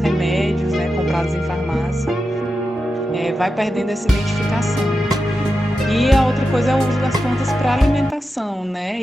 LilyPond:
<<
  \new Staff \with { instrumentName = "Electric slide guitar" } { \time 6/8 \key ees \dorian \tempo 4. = 59 ges'4 aes'8 bes'4. | ges'2 r4 | bes'4 aes'4 r8 c''8 | des''2~ des''8 r8 | }
  \new Staff \with { instrumentName = "Upright piano" } { \time 6/8 \key ees \dorian ees8 bes8 ees'8 ees4 bes8 | bes,8 bes8 ees'8 ees4 bes8 | aes8 ees'8 aes8 ees'8 aes8 ees'8 | aes8 f'8 aes'8 f'8 <ees' aes''>8 <f' ees''>8 | }
  \new Staff \with { instrumentName = "String section" } { \time 6/8 \key ees \dorian r2. | r2. | <c bes aes'>2. | <ees des' f'>2. | }
  \new Staff \with { instrumentName = "Fingered electric bass" } { \clef bass \time 6/8 \key ees \dorian ees,2~ ees,8 des,8 | r2. | aes,,4. aes,,4 ges,,8 | aes,,4. aes,,4 aes,,8 | }
  \new DrumStaff \with { instrumentName = "Drums" } \drummode { \time 6/8 r4. r4. | r4. r4. | <cymc bd>8 hh8 hh8 <hh ss>8 hh8 hh8 | <hh bd>8 hh8 hh8 <hh ss>8 hh8 <hh bd>8 | }
>>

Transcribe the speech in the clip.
remédios, né, comprados em farmácia. é, vai perdendo essa identificação. E a outra coisa é o uso das plantas para alimentação, né?